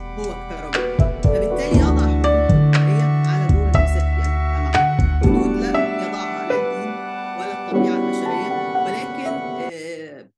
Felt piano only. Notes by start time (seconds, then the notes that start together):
Already playing: G3 A3 B3 D4 F#4
0.75 F#4 B4
1.00 B4 E5
1.25 A4 D5
1.50 F#4 B4
1.71 E3 A3
1.75 D4 E4
1.86 F#4
5.21 G3 A3
5.25 B3 D4 E4
5.36 F#4
7.71 G3 B3 C#4
7.77 E4 F#4
8.26 A5
8.51 F#5
8.75 F#5
9.26 E5